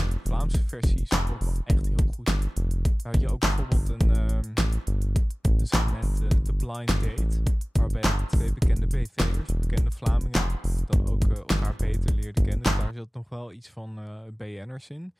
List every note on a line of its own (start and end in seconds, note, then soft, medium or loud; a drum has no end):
0.00 0.17 F1 loud
0.11 closed hi-hat medium
0.26 0.56 E1 loud
0.26 closed hi-hat medium
0.40 closed hi-hat medium
0.54 kick medium
0.54 closed hi-hat medium
0.69 closed hi-hat medium
0.83 1.04 F1 loud
0.83 kick loud
0.83 closed hi-hat medium
0.98 closed hi-hat soft
1.12 1.32 F1 loud
1.12 snare loud
1.12 clap medium
1.12 closed hi-hat medium
1.27 closed hi-hat soft
1.41 1.61 F1 loud
1.41 open hi-hat medium
1.56 closed hi-hat medium
1.70 2.10 G1 loud
1.70 kick loud
1.70 closed hi-hat medium
1.84 closed hi-hat medium
1.99 kick loud
1.99 closed hi-hat medium
2.13 closed hi-hat soft
2.28 2.48 G1 loud
2.28 snare loud
2.28 closed hi-hat medium
2.42 closed hi-hat medium
2.56 2.87 F1 loud
2.56 closed hi-hat medium
2.71 closed hi-hat medium
2.85 kick medium
2.85 closed hi-hat medium
3.00 closed hi-hat medium
3.14 3.34 G1 loud
3.14 kick loud
3.14 closed hi-hat medium
3.29 closed hi-hat soft
3.43 3.63 G1 loud
3.43 snare loud
3.43 clap medium
3.43 closed hi-hat medium
3.58 closed hi-hat soft
3.72 3.92 G1 loud
3.72 kick loud
3.72 open hi-hat medium
3.86 closed hi-hat medium
4.01 4.41 A1 loud
4.01 kick loud
4.01 closed hi-hat medium
4.15 closed hi-hat medium
4.29 closed hi-hat medium
4.44 closed hi-hat medium
4.58 4.78 A1 loud
4.58 snare loud
4.58 closed hi-hat medium
4.72 closed hi-hat medium
4.87 5.17 G1 medium
4.87 closed hi-hat medium
5.02 closed hi-hat medium
5.16 kick medium
5.16 closed hi-hat medium
5.30 closed hi-hat medium
5.45 5.65 A1 loud
5.45 kick loud
5.45 closed hi-hat medium
5.59 closed hi-hat soft
5.73 5.94 A1 loud
5.73 snare loud
5.73 clap medium
5.73 closed hi-hat medium
5.88 closed hi-hat soft
6.02 6.63 G1 loud
6.02 open hi-hat medium
6.17 closed hi-hat medium
6.31 kick loud
6.31 closed hi-hat medium
6.46 closed hi-hat medium
6.60 closed hi-hat medium
6.75 closed hi-hat medium
6.89 7.09 G1 loud
6.89 snare loud
6.89 closed hi-hat medium
7.03 closed hi-hat medium
7.18 7.48 A1 loud
7.18 closed hi-hat medium
7.32 closed hi-hat medium
7.47 kick loud
7.47 closed hi-hat medium
7.61 closed hi-hat medium
7.75 7.96 G1 loud
7.75 kick loud
7.75 closed hi-hat medium
7.90 closed hi-hat soft
8.04 8.25 G1 medium
8.04 snare loud
8.04 clap medium
8.04 closed hi-hat medium
8.19 closed hi-hat soft
8.33 8.53 G1 medium
8.33 kick loud
8.33 open hi-hat medium
8.48 closed hi-hat medium
8.62 9.02 F1 loud
8.62 kick loud
8.62 closed hi-hat medium
8.76 closed hi-hat medium
8.91 closed hi-hat medium
9.05 closed hi-hat medium
9.20 9.40 F1 loud
9.20 snare loud
9.20 closed hi-hat medium
9.34 closed hi-hat medium
9.49 9.79 E1 loud
9.49 closed hi-hat medium
9.63 closed hi-hat medium
9.77 kick medium
9.77 closed hi-hat medium
9.92 closed hi-hat medium
10.06 10.27 F1 loud
10.06 kick loud
10.06 closed hi-hat medium
10.21 closed hi-hat soft
10.35 10.55 F1 medium
10.35 snare loud
10.35 clap medium
10.35 closed hi-hat medium
10.50 closed hi-hat soft
10.64 10.84 F1 loud
10.64 open hi-hat medium
10.79 closed hi-hat medium
10.93 11.33 G1 loud
10.93 kick loud
10.93 closed hi-hat medium
11.07 closed hi-hat medium
11.22 kick loud
11.22 closed hi-hat medium
11.36 closed hi-hat medium
11.50 11.71 G1 loud
11.50 snare loud
11.50 closed hi-hat medium
11.65 closed hi-hat medium
11.79 12.10 F1 loud
11.79 closed hi-hat medium
11.94 closed hi-hat medium
12.08 kick medium
12.08 closed hi-hat medium
12.23 closed hi-hat medium
12.37 12.57 G1 loud
12.37 kick loud
12.37 closed hi-hat medium
12.52 closed hi-hat soft
12.66 12.86 G1 loud
12.66 snare loud
12.66 clap medium
12.66 closed hi-hat medium
12.80 closed hi-hat soft